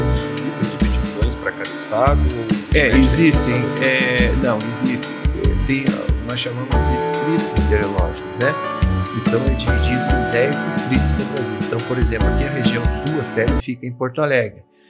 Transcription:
0.00 0.15 B1 medium
0.00 2.86 D3 medium
0.00 2.87 B3 medium
0.00 13.60 D4 medium
0.00 2.88 A4 medium
0.37 ride medium
0.62 snare soft
0.80 1.00 B1 medium
0.80 snare loud
0.80 ride medium
1.03 snare soft
1.22 kick medium
1.22 ride medium
1.65 ride medium
2.07 2.27 D2 medium
2.07 kick loud
2.07 ride medium
2.30 ride soft
2.49 snare loud
2.49 ride medium
2.72 kick medium
2.91 3.12 B1 medium
2.91 3.29 D3 medium
2.91 3.29 B3 medium
2.91 3.30 A4 loud
2.91 open hi-hat medium
3.32 5.40 D3 medium
3.32 5.41 B3 medium
3.32 kick loud
3.32 ride medium
3.37 5.42 A4 loud
3.56 ride soft
3.76 ride medium
4.00 snare soft
4.18 4.38 B1 medium
4.18 snare loud
4.18 ride medium
4.42 snare soft
4.60 ride medium
4.84 snare soft
5.03 ride medium
5.25 kick medium
5.44 5.65 F#1 loud
5.44 kick medium
5.44 ride medium
5.86 snare loud
5.86 ride medium
6.09 kick medium
6.29 ride medium
6.70 6.92 D2 medium
6.70 9.62 E3 medium
6.70 13.60 A3 medium
6.70 9.63 D4 medium
6.70 13.44 E4 medium
6.70 13.60 F#4 medium
6.70 9.66 A4 medium
6.70 10.07 D5 medium
6.70 kick loud
6.70 ride medium
6.75 9.64 F#4 medium
7.13 ride medium
7.37 snare medium
7.56 7.76 D2 medium
7.56 snare loud
7.56 ride medium
7.81 snare soft
7.98 kick medium
7.98 ride medium
8.40 8.70 C#5 medium
8.40 ride medium
8.64 11.10 D5 medium
8.82 9.02 F#2 medium
8.82 kick medium
8.82 ride medium
9.06 ride soft
9.25 11.56 E5 medium
9.25 snare loud
9.25 ride medium
9.47 kick loud
9.67 9.87 D2 medium
9.67 10.05 E3 loud
9.67 10.05 D4 medium
9.67 10.06 F#4 loud
9.67 11.83 F#5 loud
9.67 open hi-hat medium
10.08 12.15 E3 loud
10.08 12.16 D4 medium
10.08 13.45 E5 medium
10.08 kick loud
10.08 ride medium
10.13 12.18 F#4 loud
10.32 ride soft
10.52 ride medium
10.76 snare soft
10.94 11.14 D2 medium
10.94 snare loud
10.94 ride medium
11.18 snare soft
11.37 ride medium
11.60 snare soft
11.79 ride medium
12.02 kick medium
12.19 12.41 A1 medium
12.19 13.42 E3 medium
12.19 13.43 D4 medium
12.19 kick medium
12.19 ride medium
12.24 13.44 F#4 loud
12.64 snare loud
12.64 ride medium
12.85 kick medium
13.07 ride medium
13.46 13.60 B1 medium
13.46 13.60 D3 medium
13.46 13.60 B3 medium
13.46 13.60 D4 medium
13.46 kick loud
13.46 ride medium
13.51 13.60 A4 medium

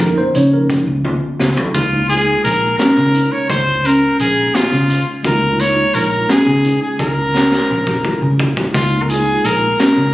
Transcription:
0.00 0.12 F2 medium
0.00 1.00 F3 medium
0.00 1.01 A#3 medium
0.00 0.25 D#4 medium
0.00 1.01 D#4 medium
0.00 0.18 A#4 medium
0.18 0.34 C5 medium
0.35 0.79 C#3 medium
0.35 0.95 C#4 medium
0.35 0.53 C#5 medium
0.35 closed hi-hat medium
0.53 0.69 A#4 medium
0.70 kick medium
0.70 closed hi-hat medium
0.87 1.17 C#2 medium
1.05 1.64 F4 medium
1.05 high tom medium
1.40 1.55 C#2 loud
1.40 snare medium
1.57 floor tom medium
1.73 2.34 C#2 medium
1.73 5.19 G#3 medium
1.73 5.20 A#3 medium
1.73 5.21 D#4 medium
1.73 2.07 F4 medium
1.73 2.04 F4 medium
1.73 5.21 F4 medium
1.73 kick medium
1.73 closed hi-hat medium
2.09 2.69 D#4 medium
2.09 2.42 G#4 medium
2.09 closed hi-hat soft
2.44 2.74 A#1 medium
2.44 2.77 A#4 medium
2.44 closed hi-hat medium
2.78 3.10 C#4 medium
2.78 3.33 A#4 medium
2.78 snare loud
2.78 closed hi-hat medium
2.98 3.27 C#3 medium
3.14 3.75 D#4 medium
3.14 closed hi-hat medium
3.32 3.49 C#5 medium
3.49 4.09 C#2 medium
3.49 3.87 C5 loud
3.49 kick medium
3.49 closed hi-hat medium
3.84 4.44 C#4 medium
3.84 4.20 A#4 medium
3.84 closed hi-hat medium
4.19 4.49 A#1 medium
4.19 4.57 G#4 medium
4.19 closed hi-hat medium
4.55 5.15 F4 medium
4.55 5.07 F4 medium
4.55 snare medium
4.55 closed hi-hat medium
4.72 5.02 C#3 medium
4.90 closed hi-hat medium
5.23 5.83 C#2 medium
5.23 8.69 G#3 medium
5.23 8.70 A#3 medium
5.23 8.70 D#4 medium
5.23 5.55 F4 medium
5.23 8.71 F4 medium
5.23 5.62 A#4 medium
5.23 kick medium
5.23 closed hi-hat medium
5.59 6.20 D#4 medium
5.59 5.96 C#5 loud
5.59 closed hi-hat medium
5.94 6.24 A#1 medium
5.94 6.30 A#4 medium
5.94 closed hi-hat medium
6.29 6.59 C#4 medium
6.29 6.79 G#4 medium
6.29 snare loud
6.29 closed hi-hat medium
6.46 6.76 C#3 medium
6.64 7.24 D#4 medium
6.64 closed hi-hat medium
6.82 6.98 G#4 medium
6.99 7.58 C#2 medium
6.99 8.35 A#4 medium
6.99 kick medium
6.99 closed hi-hat medium
7.34 7.94 C#4 medium
7.34 snare medium
7.52 snare medium
7.70 7.99 A#1 medium
7.87 kick medium
8.05 8.64 F4 medium
8.05 kick medium
8.22 8.51 C#3 medium
8.40 kick medium
8.57 kick medium
8.73 9.33 C#2 medium
8.73 10.13 G#3 medium
8.73 10.13 A#3 medium
8.73 10.13 D#4 medium
8.73 9.04 F4 medium
8.73 10.13 F4 medium
8.73 kick medium
8.73 closed hi-hat medium
9.02 9.11 A#4 soft
9.09 9.70 D#4 medium
9.09 9.47 G#4 medium
9.09 closed hi-hat medium
9.44 9.74 A#1 medium
9.44 9.80 A#4 medium
9.44 closed hi-hat medium
9.80 10.09 C#4 medium
9.80 10.13 A#4 medium
9.80 snare loud
9.80 closed hi-hat medium
9.97 10.13 C#3 medium

